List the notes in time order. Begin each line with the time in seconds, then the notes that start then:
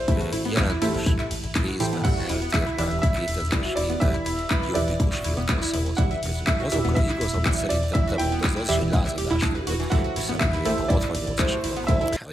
Already playing: C5
0.08 A1 A3 E4 G4 A4 C5 E5, kick, closed hi-hat
0.21 F#4, closed hi-hat
0.33 A1 E4, open hi-hat, ride
0.45 B3, closed hi-hat
0.57 E2 E4, kick, clap, closed hi-hat
0.70 E4, closed hi-hat
0.82 A1 A3 E4 G4 A4 C5 E5, open hi-hat, ride
0.94 A1, closed hi-hat
1.06 A1 E4, kick, closed hi-hat
1.19 E5, clap, closed hi-hat
1.31 A1, open hi-hat, ride
1.44 A1, closed hi-hat
1.55 A1 E4, kick, clap, closed hi-hat
1.68 F#4, closed hi-hat
1.80 A2 E3 E4 G4 A4 C5 G5, open hi-hat, ride
1.93 B3, closed hi-hat
2.04 E1 E3 E4 G4 B4 D5 E5 F#5, kick, closed hi-hat, crash
2.17 F#4, closed hi-hat
2.29 E1 E4, open hi-hat, ride
2.42 B3, closed hi-hat
2.52 B1 E4 E5, kick, clap, closed hi-hat
2.67 E4, closed hi-hat
2.78 E1 E3 E4 G4 B4 D5 E5, open hi-hat, ride
2.91 E1, closed hi-hat
3.02 E1 E4 E5, kick, closed hi-hat
3.16 E5, clap, closed hi-hat
3.28 E1, open hi-hat, ride
3.40 E1, closed hi-hat
3.52 E1 E3 E4 G4 B4 D5 E5, kick, clap, closed hi-hat
3.65 F#4, closed hi-hat
3.75 E1 E4 D5, open hi-hat, ride
3.90 B3, closed hi-hat
4.00 E1 E3 E4 G4 B4 D5 E5, kick, closed hi-hat
4.14 E4, closed hi-hat
4.26 E1 E4, open hi-hat, ride
4.39 closed hi-hat
4.49 B1 E4 B4, kick, clap, closed hi-hat
4.63 E5, closed hi-hat
4.74 E1 E3 E4 G4 B4 D5 E5, open hi-hat, ride
4.88 E1, closed hi-hat
5.00 E1 E4, kick, closed hi-hat
5.12 F#4, clap, closed hi-hat
5.24 E1 E4, open hi-hat, ride
5.37 E1 B3, closed hi-hat
5.49 E1 E4, kick, clap, closed hi-hat
5.62 E4, closed hi-hat
5.74 E1 E4, open hi-hat, ride
5.86 closed hi-hat
5.97 E1 E3 E4 G4 B4 D5 E5 F#5, kick, closed hi-hat
6.11 E5, closed hi-hat
6.23 E1, open hi-hat, ride
6.35 closed hi-hat
6.46 B1 E4 E5, kick, clap, closed hi-hat
6.60 F#4, closed hi-hat
6.72 E1 E3 E4 G4 B4 D5 E5, open hi-hat, ride
6.85 E1 B3, closed hi-hat
6.95 E1 E4 E5, kick, closed hi-hat
7.09 E4, clap, closed hi-hat
7.21 E1 E4, open hi-hat, ride
7.34 E1, closed hi-hat
7.45 E1 E3 E4 G4 B4 D5 E5, kick, clap, closed hi-hat
7.58 E5, closed hi-hat
7.69 E1 D5, open hi-hat, ride
7.83 closed hi-hat
7.93 E1 E3 E4 G4 B4 D5 E5, kick, closed hi-hat
8.07 F#4, closed hi-hat
8.18 E1 E4 G5, open hi-hat, ride
8.32 B3, closed hi-hat
8.44 B1 E4, kick, clap, closed hi-hat
8.57 E4, closed hi-hat
8.69 E1 E3 E4 G4 B4 D5 E5, open hi-hat, ride
8.81 E1, closed hi-hat
8.93 E1 E4, kick, closed hi-hat
9.06 E5, clap, closed hi-hat
9.18 E1 G4, open hi-hat, ride
9.30 E1 E4, closed hi-hat
9.42 E1 D4, kick, clap, closed hi-hat
9.55 B4, closed hi-hat
9.67 E1 F#4, open hi-hat, ride
9.80 E3, closed hi-hat
9.90 A1 A3 E4 G4 A4 C5 E5 F#5, kick, closed hi-hat
10.04 F#4, closed hi-hat
10.16 A1 E4, open hi-hat, ride
10.29 B3, closed hi-hat
10.39 E2 E4 E5, kick, clap, closed hi-hat
10.54 E4, closed hi-hat
10.65 A1 A3 E4 G4 A4 C5 E5, open hi-hat, ride
10.78 A1, closed hi-hat
10.88 A1 E4 D5, kick, closed hi-hat
11.03 E5, clap, closed hi-hat
11.15 A1, open hi-hat, ride
11.27 A1, closed hi-hat
11.38 A1 A3 E4 G4 A4 C5 E5, kick, clap, closed hi-hat
11.52 F#4, closed hi-hat
11.64 A1 E4, open hi-hat, ride
11.76 B3, closed hi-hat
11.87 A1 A3 E4 G4 A4 C5 E5, kick, closed hi-hat
12.01 E4, closed hi-hat
12.13 A1 E4, open hi-hat, ride